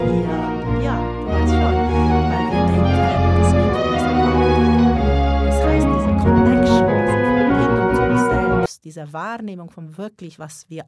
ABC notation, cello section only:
X:1
M:6/8
L:1/8
Q:3/8=97
K:Ebm
V:1 name="Cello section" clef=bass
B,,3 B,,3 | E,,3 E,,3 | F,,3 F,,3 | [K:F#] D,,6 |
C,,3 [C,,D] [D,,C] [E,,G,] | A, B, A, _A, _C2 | C A, B, B, A, E, |]